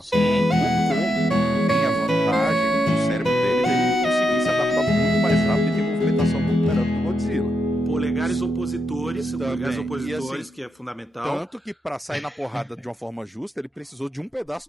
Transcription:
0.12 E2 B2 E3 G#3 B3 E4 B4
0.36 E3 G#3 B3 E4
0.51 E2 B2 E3 G#3 B3 E4 F#5
0.76 E3 G#3 B3 E4
0.91 E3 G#3 B3 E4 E5
1.15 E3 G#3 B3 E4
1.30 E2 B2 E3 G#3 B3 E4 C#5
1.54 E3 G#3 B3 E4
1.69 A2 E3 A3 C#4 E4 C#5
1.93 A3 C#4 E4
2.08 A2 E3 A3 C#4 E4 B4
2.32 A3 C#4 E4 C#5
2.47 E3 A3 C#4 E4
2.71 A3 C#4 E4
2.86 A2 E3 A3 C#4 E4
3.10 A3 C#4 E4
3.25 B2 F#3 B3 D#4 F#4 B4
3.49 B3 D#4 F#4
3.64 B2 F#3 B3 D#4 F#4 F#5
3.89 B3 D#4 F#4
4.04 F#3 B3 D#4 F#4 D#5
4.29 B3 D#4 F#4
4.45 B2 F#3 B3 D#4 F#4 D#5
4.70 B3 D#4 F#4 D#5
4.82 E5
4.86 E2 B2 E3 G#3 B3 G#4
5.12 E3 G#3 B3 G#4
5.28 E2 B2 E3 G#3 B3 G#4
5.55 E3 G#3 B3 G#4
5.72 E3 G#3 B3 G#4
6.00 E3 G#3 B3 G#4
6.18 E2 B2 E3 G#3 B3 G#4
6.47 E3 G#3 B3 G#4
6.63 E2 B2
6.68 E3 G#3 B3
6.74 G#4

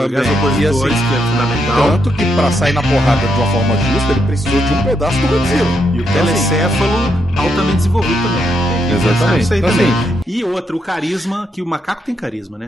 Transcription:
0.26 G1 G2
0.58 G1 G2
0.90 A#1 A#2
1.54 D2 D3
1.86 G1 G2
2.19 F2 F3
2.51 G1 G2
2.83 C2 C3
3.16 G1 G2
3.80 C2 C3
4.13 G1 G2
4.46 C#2 C#3
4.78 G1 G2
5.10 C2 C3
5.43 F1 F2
5.76 F1 F2
6.07 G1 G2
6.72 C2 C3
7.05 F1 F2
7.37 D2 D3
7.70 F1 F2
7.75 F2
8.02 A#1 A#2
8.37 F1 F2
9.01 A#1 A#2
9.34 F1 F2
9.68 A#1 A#2
10.00 F1 F2

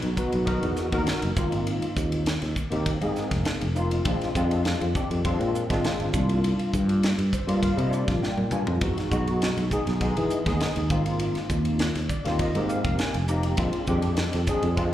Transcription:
0.02 B1, ride
0.16 B3 D#4 F#4 B4, muted fretless electric bass stroke, kick, hi-hat pedal
0.32 B1, ride
0.45 B3 D#4 F#4 A#4, kick, ride
0.63 E2, ride
0.76 snare, hi-hat pedal
0.92 D#2 B3 D#4 F#4 A#4, kick, ride
1.07 snare, ride
1.22 F#1, ride
1.36 G#1 A#3 C4 D#4 F4, kick, hi-hat pedal
1.52 ride
1.67 ride
1.82 muted fretless electric bass stroke, ride
1.97 D#2, kick, hi-hat pedal
2.12 ride
2.26 snare, ride
2.42 D#2, snare, ride
2.56 kick, hi-hat pedal
2.70 D#2 A#3 C4 D#4 G4, ride
2.86 kick, ride
3.01 G#2 A#3 C4 D#4 G#4, ride
3.16 snare, hi-hat pedal
3.31 F1, kick, snare, ride
3.45 snare, ride
3.61 F1, ride
3.75 A#3 C4 D#4 F4, hi-hat pedal
3.91 ride
4.04 A#1 G#3 C4 D4 F4, kick, ride
4.21 muted fretless electric bass stroke, snare, ride
4.35 F2 G#3 C4 D4 F4, kick, hi-hat pedal
4.51 ride
4.65 snare, ride
4.81 F2, ride
4.94 G#3 C4 D4 G4, kick, hi-hat pedal
5.10 F2, ride
5.24 G#3 C4 D4 F4, kick, ride
5.40 A#2, ride
5.55 hi-hat pedal
5.69 G#1 G#3 C4 D4 F4, kick, snare, ride
5.84 snare, ride
5.99 G#1, ride
6.12 C2 G3 A#3 D4 F4, kick, hi-hat pedal
6.29 ride
6.44 ride
6.59 muted fretless electric bass stroke, ride
6.74 G2, kick, hi-hat pedal
6.89 ride
7.03 snare, ride
7.18 G2, ride
7.33 C5, kick, hi-hat pedal
7.47 G2 G3 A#3 D4 F4 D5, ride
7.63 F5, kick, ride
7.76 C3 G3 A#3 D4 F4 D#5, ride
7.91 D5, hi-hat pedal
8.07 A#1 F5, kick, snare, ride
8.22 G5, snare
8.37 A#2, high tom
8.51 G2 G3 A#3 D4 F4 G#5, hi-hat pedal, mid tom
8.67 F2, floor tom
8.81 E2 G#3 B3 D#4 F#4, kick, ride
8.98 muted fretless electric bass stroke, snare, ride
9.11 B1 G#3 B3 D#4 F#4, kick, hi-hat pedal
9.28 ride
9.42 snare, ride
9.57 B1, ride
9.71 G#3 B3 D#4 G#4, kick, hi-hat pedal
9.87 B1, snare, ride
10.01 G#3 B3 D#4 G#4, kick, ride
10.17 E3, ride
10.30 hi-hat pedal
10.45 D#2 G#3 B3 D#4 G#4, kick, snare, ride
10.60 snare, ride
10.76 D#2, ride
10.90 G#1 A#3 C4 D#4 F4, kick, hi-hat pedal
11.06 ride
11.20 ride
11.35 muted fretless electric bass stroke, snare, ride
11.49 D#2, kick, hi-hat pedal
11.65 ride
11.79 snare, ride
11.95 D#2, snare, ride
12.09 D5, muted fretless electric bass stroke, kick, hi-hat pedal
12.25 D#2 A#3 C4 D#4 F4, snare, ride
12.39 D#5, kick, ride
12.55 G#2 A#3 C4 D#4 G4, ride
12.69 F5, hi-hat pedal
12.84 F1 F5, kick, ride
12.99 G#5, snare, ride
13.14 F1, ride
13.28 A#3 C4 D#4 G4 A#5, hi-hat pedal
13.43 ride
13.57 A#1 G#3 C4 D4 F4, kick, ride
13.73 muted fretless electric bass stroke, ride
13.87 F2 G#3 C4 D4 G4, kick, hi-hat pedal
14.02 ride
14.17 snare, ride
14.33 F2, snare, ride
14.47 G#3 C4 D4 G#4, muted fretless electric bass stroke, kick, hi-hat pedal
14.63 F2, ride
14.76 G#3 C4 D4 F4, kick, ride

